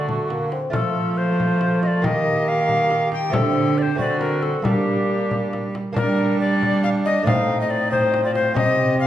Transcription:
Already playing: D3 A3 F#4
0.08 A3, frame drum
0.30 A#3, frame drum
0.52 C4, frame drum
0.70 F3 A3 F4, frame drum
0.74 F3 A4
1.17 C5
1.40 frame drum
1.61 frame drum
1.83 D#5, frame drum
1.87 D5
2.02 D#3 A#3 G4 D#5, frame drum
2.48 F5
2.69 frame drum
2.90 frame drum
3.12 G5, frame drum
3.30 D3 A3 C4 G4 A4, frame drum
3.34 D3
3.78 D5
3.82 C5
3.95 D3 A3 C4 F#4, frame drum
4.00 D5
4.20 A#4, frame drum
4.42 A4, frame drum
4.62 G3 A#3 D4 G4, frame drum
5.31 frame drum
5.53 frame drum
5.75 frame drum
5.93 G3 A#3 D4 A#4, frame drum
5.97 G3 D4
6.40 D5
6.62 frame drum
6.83 F5, frame drum
7.05 D#5, frame drum
7.23 A2 A3 C4 D#4 F5
7.27 A2 C4, frame drum
7.61 D#5
7.70 D5
7.91 C4 D#4 C5, frame drum
8.14 frame drum
8.24 F4 D5
8.35 C5, frame drum
8.54 C3 C4 D#4 G4 D#5, frame drum
9.00 F5

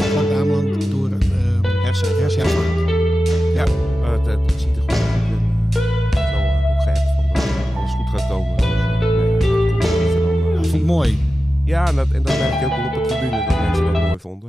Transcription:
Already playing: C#4 E4 G4 B4
0.00 G2 A2 G3 C#4 E4 A4, snare
0.81 closed hi-hat
1.21 F#2, kick, closed hi-hat
1.65 B4
2.04 A4, closed hi-hat
2.44 E2 A2 G3 C#4 E4 G4, snare, closed hi-hat
2.88 A4
3.26 snare, closed hi-hat
3.65 C#2 C#4 E4 G4 B4, kick, closed hi-hat
4.49 kick, closed hi-hat
4.89 A1 A2 G3 C#4 E4, snare, closed hi-hat
5.72 B4, closed hi-hat
6.12 C#2, kick, closed hi-hat
6.17 E5
6.95 closed hi-hat
7.35 B1 A2 G3 C#4 E4, snare, closed hi-hat
7.76 A5
8.18 E5, closed hi-hat
8.58 A1 C#4 E4 G4 B4, kick, closed hi-hat
8.63 B4
9.02 A4
9.41 G4, kick, closed hi-hat
9.80 E2 A2 G3 C#4 E4 A4, snare, closed hi-hat
10.64 closed hi-hat
11.04 C#2, kick, closed hi-hat
11.86 closed hi-hat
12.27 D2 A2 G3 C#4 E4 E5, snare, closed hi-hat
12.53 G5
12.71 B4
12.93 A4
13.09 E5, closed hi-hat
13.33 G5
13.49 E2 E3 B3 D4 E4 G#4 B4, kick, closed hi-hat
13.53 B4
13.74 G4
13.95 E5

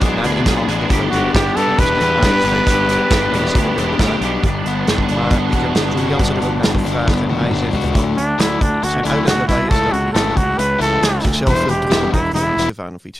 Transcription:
0.01 B1 E3 B3 D4 G#4, kick, closed hi-hat
0.23 D2 E3 B3 D4 G#4, closed hi-hat
0.44 B1 E3 B3 D4 G#4, kick, snare, closed hi-hat
0.68 A1 E3 B3 D4 G#4, closed hi-hat
0.88 G1 G3 B3 D4 G4, kick, closed hi-hat
1.10 G1 G3 B3 D4 F#4 G4, closed hi-hat
1.33 G1 G3 B3 D4 G4, kick, snare, closed hi-hat
1.56 G2 G3 B3 D4 G4 A4, closed hi-hat
1.78 E1 G3 B3 D4 G4 B4, kick, closed hi-hat
2.01 E2 G3 B3 D4 G4, closed hi-hat
2.22 G2 G3 B3 D4 G4, kick, snare, closed hi-hat
2.44 G1 G3 B3 D4 G4, closed hi-hat
2.67 G1 G3 B3 D4 G4, kick, closed hi-hat
2.88 G3 B3 D4 G4, closed hi-hat
3.10 G1 G3 B3 D4 G4, kick, snare, closed hi-hat
3.33 E1 G3 B3 D4 G4, closed hi-hat
3.46 snare
3.55 D2 G3 B3 D4 G4, kick, closed hi-hat
3.78 E1 G3 B3 D4 G4, closed hi-hat
3.99 D2 G3 B3 D4 G4, kick, snare, closed hi-hat
4.21 B1 G3 B3 D4 G4, closed hi-hat
4.43 G1 G3 B3 D4, kick, closed hi-hat
4.65 G1 B3, closed hi-hat
4.87 G1 G3, snare, closed hi-hat
4.98 kick
5.09 G1 D4, closed hi-hat
5.31 G1 B3, kick, closed hi-hat
5.52 E1 F#4, kick, closed hi-hat
5.75 G1 D4, snare, closed hi-hat
5.97 G1 F#4, closed hi-hat
6.19 G1 G3, kick, closed hi-hat
6.41 G1 B3, closed hi-hat
6.63 G1 G3, snare, closed hi-hat
6.75 kick
6.85 G1 D4, closed hi-hat
7.08 G1 B3, kick, snare
7.29 E1 F#4, high tom
7.41 high tom
7.51 G1 D4, mid tom
7.73 C#2 F#4, floor tom
7.84 floor tom
7.95 D2 D3 F#3 A3 D4, kick, closed hi-hat
8.17 D2 D4, muted overdriven electric guitar stroke, closed hi-hat
8.38 D2 D3 F#3 A3 D4 E4, snare, closed hi-hat
8.61 D2 D4, muted overdriven electric guitar stroke, kick, closed hi-hat
8.82 D2 F#4, muted overdriven electric guitar stroke, closed hi-hat
9.04 D2 D3 F#3 A3 D4 E4, closed hi-hat
9.27 D2 F#4, muted overdriven electric guitar stroke, snare, closed hi-hat
9.47 C2 E4, muted overdriven electric guitar stroke, kick, snare, closed hi-hat
9.69 C#2 C#3 E3 A3 E4 A4, kick, closed hi-hat
9.92 C#2 F#4, muted overdriven electric guitar stroke, closed hi-hat
10.13 G#1 C#3 E3 A3 E4 A4, snare, closed hi-hat
10.37 C#2 F#4, muted overdriven electric guitar stroke, kick, closed hi-hat
10.58 C#2 B4, muted overdriven electric guitar stroke, closed hi-hat
10.79 C#2 C#3 E3 A3 E4 A4, closed hi-hat
11.02 C#2, muted overdriven electric guitar stroke, snare, closed hi-hat
11.24 D2, muted overdriven electric guitar stroke, kick, snare, closed hi-hat
11.46 E1 E3 G3 B3 E4 C5, kick, closed hi-hat
11.68 E1 G4, muted overdriven electric guitar stroke, closed hi-hat
11.90 E1 E3 G3 B3 E4, snare, closed hi-hat
12.13 E1 E4, muted overdriven electric guitar stroke, kick, closed hi-hat
12.33 E1 E4, muted overdriven electric guitar stroke, closed hi-hat
12.57 E1 E3 G3 B3 E4, closed hi-hat

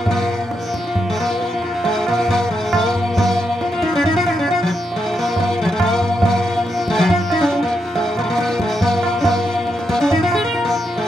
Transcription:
Already playing: F2 F3
0.00 A#2 F4
0.06 tabla tin, tabla ge
0.11 A#3
0.22 F4
0.51 tabla te
0.56 F3
0.63 F4, tabla te
0.74 F4, tabla ke
0.84 F4, tabla te
0.95 tabla tin, tabla ge
1.07 F3 G#3
1.17 A#3, tabla na
1.30 F4
1.40 F4, tabla tin
1.53 F4
1.58 F2, tabla na
1.64 F4
1.74 F4
1.84 G#3, tabla tin
1.96 F4
2.07 A#2 A#3, tabla na
2.19 F4
2.28 A#3, tabla tin, tabla ge
2.51 G#3
2.59 F3 F4
2.73 A#3, tabla na, tabla ge
2.86 F4
2.95 F4, tabla ge
3.10 F3
3.17 A#3, tabla tin, tabla ge
3.28 F4
3.40 F4
3.60 F2 F4, tabla te
3.72 F4, tabla te
3.82 D#4, tabla ke
3.93 C#4, tabla te
4.04 D#4, tabla tin, tabla ge
4.11 A#2
4.16 F4
4.26 D#4, tabla na
4.39 C#4
4.48 F4, tabla tin
4.62 F3
4.74 F4
4.92 tabla tin
4.96 G#3
5.05 F4
5.12 F3, tabla na
5.19 A#3
5.28 F4
5.36 A#3, tabla tin, tabla ge
5.50 F4
5.62 F2 F3 G#3
5.72 G#3
5.80 A#3, tabla na, tabla ge
5.93 F4
6.01 F4, tabla ge
6.14 A#2
6.22 A#3, tabla tin, tabla ge
6.37 F4
6.47 F4
6.57 F4
6.63 F3, tabla te
6.69 F4
6.77 F4, tabla te
6.88 G#3, tabla ke
6.98 F3, tabla te
7.09 F3 F4, tabla tin, tabla ge
7.21 F4
7.30 D#4, tabla na
7.41 C#4
7.52 F4, tabla tin
7.63 F2 A#3
7.75 F4
7.85 F4
7.95 G#3, tabla tin
8.07 F4
8.15 A#2 A#3, tabla na
8.24 G#3
8.30 A#3
8.38 A#3, tabla te
8.49 F4, tabla te
8.60 G#3, tabla ke
8.64 F3
8.70 tabla te
8.81 A#3, tabla tin, tabla ge
8.94 F4
9.03 F4, tabla na
9.14 F3
9.21 C#4, tabla tin, tabla ge
9.25 A#3
9.37 F4
9.46 F4
9.58 F4
9.64 F2 F4, tabla te
9.79 tabla te
9.89 A#3, tabla ke
10.00 C#4, tabla te
10.11 A#2 D#4, tabla tin, tabla ge
10.23 F4
10.32 G#4, tabla na
10.44 A#4
10.53 F4, tabla tin
10.64 F3 A#3
10.75 F4
10.86 F4
10.96 G#3, tabla tin

